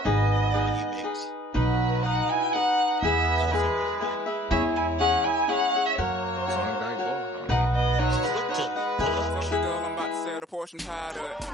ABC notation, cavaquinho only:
X:1
M:3/4
L:1/8
Q:1/4=121
K:B
V:1 name="Cavaquinho"
[DGBd]2 [DGBd]2 [DGBd]2 | [DBdf]2 [DBdf]2 [DBdf]2 | [EGBe]2 [EGBe]2 [EGBe] [GBe] | [EGce]2 [EGce]2 [EGce] [Gce] |
[FAcf]2 [FAcf]2 [FAcf]2 | [DBdf]2 [DBdf] [Bdf] [DBdf] [Bdf] | [EGBe]2 [EGBe]2 [EGBe]2 |]